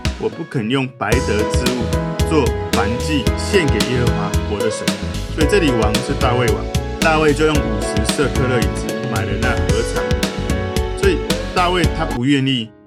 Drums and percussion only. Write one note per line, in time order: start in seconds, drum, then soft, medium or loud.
0.05 kick loud
0.05 snare medium
1.12 kick loud
1.12 closed hi-hat medium
1.12 crash medium
1.39 closed hi-hat medium
1.54 kick medium
1.66 snare loud
1.66 closed hi-hat medium
1.66 tambourine medium
1.93 kick medium
1.93 closed hi-hat medium
2.19 kick medium
2.19 closed hi-hat loud
2.46 kick medium
2.46 closed hi-hat medium
2.73 snare loud
2.73 closed hi-hat medium
2.73 tambourine medium
3.00 open hi-hat medium
3.27 kick loud
3.27 closed hi-hat medium
3.54 closed hi-hat medium
3.68 kick medium
3.80 snare loud
3.80 closed hi-hat medium
3.80 tambourine medium
4.07 kick medium
4.07 closed hi-hat medium
4.34 kick medium
4.34 closed hi-hat loud
4.60 closed hi-hat medium
4.87 snare loud
4.87 closed hi-hat medium
4.87 tambourine medium
5.14 open hi-hat medium
5.41 kick loud
5.41 closed hi-hat medium
5.68 closed hi-hat medium
5.82 kick medium
5.94 snare loud
5.94 closed hi-hat medium
5.94 tambourine medium
6.21 kick medium
6.21 closed hi-hat medium
6.48 kick medium
6.48 closed hi-hat loud
6.75 kick medium
6.75 closed hi-hat medium
7.02 snare loud
7.02 closed hi-hat medium
7.02 tambourine medium
7.28 open hi-hat medium
7.55 kick loud
7.55 closed hi-hat medium
7.82 closed hi-hat medium
7.97 kick medium
8.09 snare loud
8.09 closed hi-hat medium
8.09 tambourine medium
8.35 kick medium
8.35 closed hi-hat medium
8.62 kick medium
8.62 closed hi-hat loud
8.62 high tom medium
8.77 high tom medium
8.89 closed hi-hat medium
9.04 mid tom medium
9.16 closed hi-hat medium
9.16 mid tom medium
9.43 floor tom medium
9.43 open hi-hat medium
9.57 floor tom medium
9.69 kick loud
9.69 crash medium
9.96 closed hi-hat medium
10.11 kick medium
10.23 snare loud
10.23 closed hi-hat medium
10.23 tambourine medium
10.50 kick medium
10.50 closed hi-hat medium
10.76 kick medium
10.76 closed hi-hat loud
11.03 kick loud
11.03 closed hi-hat medium
11.30 snare loud
11.30 closed hi-hat medium
11.30 tambourine medium
11.57 open hi-hat medium
11.84 kick loud
11.84 closed hi-hat medium
12.11 closed hi-hat medium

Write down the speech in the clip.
我不肯用白得之物做燔祭献给耶和华我的神。”所以这里王是大卫王，大卫就用五十舍客勒银子买了那禾场与牛。所以大卫他不愿意